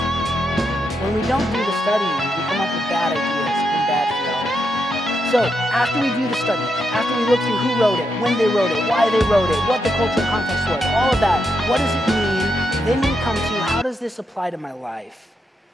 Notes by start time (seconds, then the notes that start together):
Already playing: E1 E3 G#3 B3 E4 C#5 E5 G#5 C#6
0.25 E1 E3 G#3 B3 E4, closed hi-hat
0.57 C#2 G#3 B3 E4, kick, snare, closed hi-hat
0.89 E1 E3 G#3 B3 E4, closed hi-hat
1.22 E1 G#3 B3 E4, snare
1.38 snare
1.52 F#3 C#5 F#5 G#5 A#5
1.87 G#4
2.19 C#4 E5
2.49 A#3 D#5
2.83 C#4
3.14 A#3 C#5
3.47 F#3 G#4
3.79 G#4
4.11 C#4 B4
4.43 A#3 C#5
4.75 C#4
4.92 D#5
5.07 A#3 E5
5.37 B2 B4 F#5 B5
5.43 E5
5.52 F#5
5.71 F#4
5.85 E5
6.02 D#4 D#5
6.34 B3 E5
6.66 D#4
6.81 D#5
6.95 B3 C#5
7.28 B2 B4 G#5
7.63 F#4
7.95 D#4
8.26 B3 D#5
8.59 D#4
8.75 E5
8.91 B3 C#5
9.20 F#1 F#3 F#5 A#5, kick, closed hi-hat
9.52 G#4, closed hi-hat
9.70 D#5
9.84 F#1 C#4 E5, closed hi-hat
10.17 F#1 A#3 F#5, snare, closed hi-hat
10.49 F#1 C#4, closed hi-hat
10.67 E5
10.80 F#1 A#3 F#5, closed hi-hat
11.12 F#1 F#3 E5, kick, closed hi-hat
11.44 F#1 G#4, closed hi-hat
11.60 D#5
11.76 E2 C#4 E5, closed hi-hat
12.08 F#1 A#3 F#5, snare, closed hi-hat
12.40 F#1 C#4, closed hi-hat
12.71 D#2 A#3, closed hi-hat
13.03 E1 E3 E4 D#5 B5, kick, closed hi-hat
13.36 G#4, closed hi-hat
13.67 E1 E4 E5, closed hi-hat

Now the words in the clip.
When we don't do the studying, we come up with bad ideas and bad theology. So, after we do the study, after we look through who wrote it, when they wrote it, why they wrote it, what the cultural context was, all of that, what does it mean? Then we come to how does this apply to my life?